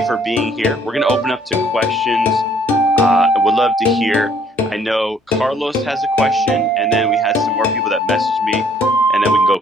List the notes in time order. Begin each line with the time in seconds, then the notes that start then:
Already playing: A3 F5
0.37 D4
0.65 A3
0.94 D5
1.09 C4
1.23 A5
1.52 F#3 A5
1.82 muted steel-string acoustic guitar stroke
2.26 A3
2.69 D4 G5
2.98 A#3
3.85 A#3
4.14 D4
4.59 A3
5.31 A3
5.75 C4
5.91 G5
6.18 A3
6.48 C4 F5
6.92 A3
7.35 D4 A5
7.64 A3
8.09 C4 A5
8.53 A3
8.81 C4 C6
9.25 A3 C6